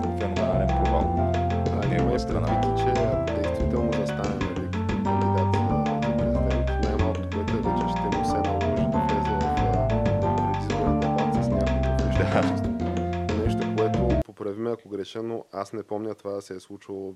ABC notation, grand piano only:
X:1
M:4/4
L:1/8
Q:1/4=186
K:F
V:1 name="Grand piano"
[F,Ff]2 [A,Ac] [F,Ff]2 [A,Ac] [F,Ff] [F,Ff]- | [F,Ff] [A,Ac]2 [F,Ff] [A,Ac] [A,Ac]2 [Cce] | [G,Gg]2 [Ccc'] [Eee']2 [Ccc']2 [Ccc']- | [Ccc'] [^F^f^f']2 [Ccc']2 [A,Aa]2 [G,Gg] |
[G,Gg]2 [B,Bb] [Ddd']2 [B,Bb]2 [Ccc']- | [Ccc'] [Ggg']2 [_D_d_d']2 [A,Aa]2 [F,Ff] | [F,Ff]2 [B,Bb] [Ddd']2 [B,Bb]2 [Ccc']- | [Ccc'] [^F^f^f']2 [Ccc']2 [A,Aa]2 [G,Gg] |
[G,Gg]2 [B,Bb] [Ddd']2 [B,Bb]2 [Ccc']- | [Ccc'] [Ggg']2 [Ccc']2 [B,Bb]2 [F,Ff] | [F,Ff]2 [A,Ac] [F,Ff]2 [A,Ac] [F,Ff] [_E,_E_e] |]